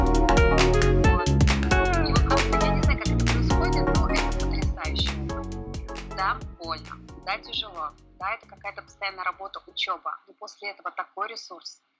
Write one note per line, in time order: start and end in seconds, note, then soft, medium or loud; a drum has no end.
0.00 0.25 D#1 medium
0.00 0.25 C#4 medium
0.00 0.82 D#4 medium
0.00 0.25 F4 medium
0.00 0.25 F#4 medium
0.00 1.65 F#4 medium
0.00 0.25 A#4 loud
0.00 1.65 C#5 loud
0.00 0.82 F5 medium
0.06 closed hi-hat soft
0.15 closed hi-hat medium
0.29 0.35 D#1 medium
0.29 0.48 C#4 medium
0.29 0.48 F4 medium
0.29 0.48 F#4 medium
0.29 0.48 A#4 medium
0.29 finger snap medium
0.37 0.79 D#1 loud
0.37 0.54 A#4 medium
0.37 kick loud
0.37 open hi-hat loud
0.51 0.58 C#4 medium
0.51 0.58 F4 medium
0.51 0.58 F#4 medium
0.51 0.58 D#5 medium
0.59 0.71 C#4 medium
0.59 0.71 F4 medium
0.59 0.71 F#4 medium
0.59 0.71 A#4 medium
0.59 clap loud
0.59 closed hi-hat medium
0.74 0.79 G#4 medium
0.74 closed hi-hat medium
0.81 1.01 F#1 loud
0.81 2.83 E4 medium
0.81 0.91 G#4 medium
0.81 finger snap medium
0.81 open hi-hat loud
1.04 1.16 F#1 loud
1.04 1.13 A4 medium
1.04 kick loud
1.04 closed hi-hat medium
1.18 1.24 A4 medium
1.24 1.69 C#2 medium
1.24 2.83 F#5 medium
1.24 open hi-hat loud
1.28 2.83 A4 medium
1.41 kick loud
1.41 closed hi-hat medium
1.49 clap loud
1.49 closed hi-hat medium
1.63 finger snap soft
1.71 2.04 F#1 medium
1.71 1.83 E4 medium
1.71 2.08 F#4 medium
1.71 1.83 G#4 medium
1.71 1.83 A4 medium
1.71 1.83 C#5 loud
1.71 kick medium
1.71 open hi-hat loud
1.85 closed hi-hat soft
1.93 closed hi-hat medium
2.08 2.14 F#1 medium
2.16 2.58 F#1 loud
2.16 finger snap medium
2.16 kick loud
2.16 open hi-hat loud
2.30 2.37 E4 medium
2.30 2.37 G#4 medium
2.30 2.37 A4 medium
2.30 2.37 C#5 medium
2.30 open hi-hat medium
2.38 clap loud
2.38 closed hi-hat medium
2.53 2.59 E4 medium
2.53 2.59 G#4 medium
2.53 2.59 A4 medium
2.53 2.59 E5 loud
2.53 closed hi-hat medium
2.61 2.80 F#1 loud
2.61 2.73 E4 loud
2.61 2.73 G#4 medium
2.61 2.73 A4 medium
2.61 2.73 D#5 loud
2.61 open hi-hat loud
2.83 2.95 D#1 loud
2.83 4.40 D#4 medium
2.83 kick loud
2.83 closed hi-hat medium
2.99 5.23 F#4 medium
3.05 3.48 A#1 medium
3.05 open hi-hat loud
3.20 closed hi-hat medium
3.28 clap loud
3.28 closed hi-hat medium
3.36 4.40 F5 medium
3.50 3.83 D#1 loud
3.50 3.83 C#4 loud
3.50 3.83 F4 medium
3.50 3.83 F#4 medium
3.50 3.83 A#4 loud
3.50 5.23 C#5 medium
3.50 kick loud
3.50 open hi-hat loud
3.65 closed hi-hat soft
3.73 closed hi-hat medium
3.87 3.94 D#1 medium
3.87 4.06 C#4 medium
3.87 4.06 F4 medium
3.87 4.06 F#4 medium
3.87 4.06 A#4 medium
3.95 4.37 D#1 medium
3.95 kick loud
3.95 open hi-hat loud
4.09 4.16 C#4 medium
4.09 4.16 F4 medium
4.09 4.16 F#4 medium
4.09 4.16 D#5 medium
4.17 4.29 C#4 medium
4.17 4.29 F4 medium
4.17 4.29 F#4 medium
4.17 4.29 A#4 medium
4.17 clap loud
4.17 closed hi-hat medium
4.32 closed hi-hat medium
4.40 4.59 F#1 loud
4.40 6.41 E4 medium
4.40 open hi-hat loud
4.62 4.74 F#1 loud
4.62 kick loud
4.62 closed hi-hat medium
4.84 5.27 C#2 medium
4.84 6.41 A4 medium
4.84 open hi-hat loud
4.93 6.41 F#5 medium
4.99 kick loud
4.99 closed hi-hat medium
5.07 clap loud
5.07 closed hi-hat medium
5.29 5.62 F#1 loud
5.29 5.41 E4 medium
5.29 5.41 G#4 medium
5.29 5.41 A4 medium
5.29 5.41 C#5 loud
5.29 kick medium
5.29 open hi-hat loud
5.44 closed hi-hat soft
5.52 closed hi-hat medium
5.66 5.73 F#1 medium
5.74 6.17 F#1 medium
5.74 kick loud
5.74 open hi-hat loud
5.88 5.95 E4 medium
5.88 5.95 G#4 medium
5.88 5.95 A4 medium
5.88 5.95 C#5 medium
5.88 open hi-hat medium
5.97 clap loud
5.97 closed hi-hat medium
6.11 6.18 E4 medium
6.11 6.18 G#4 medium
6.11 6.18 A4 medium
6.11 6.18 E5 loud
6.11 closed hi-hat medium
6.19 6.38 F#1 loud
6.19 6.31 E4 medium
6.19 6.31 G#4 medium
6.19 6.31 A4 medium
6.19 6.31 D#5 loud
6.19 open hi-hat loud
6.41 6.53 D#1 medium
6.41 7.98 D#4 medium
6.41 kick loud
6.41 closed hi-hat medium
6.64 7.06 A#1 medium
6.64 open hi-hat loud
6.76 8.81 F#4 medium
6.76 7.98 F5 medium
6.76 closed hi-hat medium
6.86 clap loud
6.86 closed hi-hat medium
6.91 8.77 C#5 medium
7.08 7.41 D#1 medium
7.08 7.42 C#4 loud
7.08 7.42 F4 medium
7.08 7.42 F#4 medium
7.08 7.42 A#4 loud
7.08 kick loud
7.08 open hi-hat loud
7.23 closed hi-hat soft
7.31 closed hi-hat medium
7.45 7.52 D#1 medium
7.45 7.64 C#4 medium
7.45 7.64 F4 medium
7.45 7.64 F#4 medium
7.45 7.64 A#4 medium
7.53 7.96 D#1 medium
7.53 kick loud
7.53 open hi-hat loud
7.67 7.74 C#4 medium
7.67 7.74 F4 medium
7.67 7.74 F#4 medium
7.67 7.74 D#5 medium
7.76 7.88 C#4 medium
7.76 7.88 F4 medium
7.76 7.88 F#4 medium
7.76 7.88 A#4 medium
7.76 clap loud
7.76 closed hi-hat medium
7.90 closed hi-hat medium
7.98 8.18 F#1 loud
7.98 10.00 E4 medium
7.98 open hi-hat loud
8.13 10.00 A4 medium
8.20 8.32 F#1 loud
8.20 kick loud
8.20 closed hi-hat medium
8.43 8.85 C#2 medium
8.43 open hi-hat loud
8.54 10.00 F#5 medium
8.54 kick loud
8.54 closed hi-hat medium
8.65 clap loud
8.65 closed hi-hat medium
8.88 9.20 F#1 medium
8.88 9.00 E4 medium
8.88 9.00 G#4 medium
8.88 9.00 A4 medium
8.88 9.00 C#5 loud
8.88 kick medium
8.88 open hi-hat loud
9.02 closed hi-hat soft
9.10 closed hi-hat medium
9.24 9.31 F#1 medium
9.32 9.68 F#1 medium
9.32 9.49 E4 medium
9.32 9.49 G#4 medium
9.32 9.49 A4 medium
9.32 9.49 C#5 loud
9.32 kick loud
9.32 open hi-hat loud
9.47 open hi-hat medium
9.55 clap loud
9.55 closed hi-hat medium
9.69 9.76 C#2 medium
9.69 9.76 E4 loud
9.69 9.76 G#4 medium
9.69 9.76 A4 medium
9.69 9.76 C#5 loud
9.69 closed hi-hat medium
9.77 9.89 F#1 medium
9.77 9.94 E4 medium
9.77 9.94 G#4 medium
9.77 9.94 A4 medium
9.77 9.94 C#5 loud
9.77 open hi-hat loud
9.91 9.98 E1 medium
9.91 closed hi-hat soft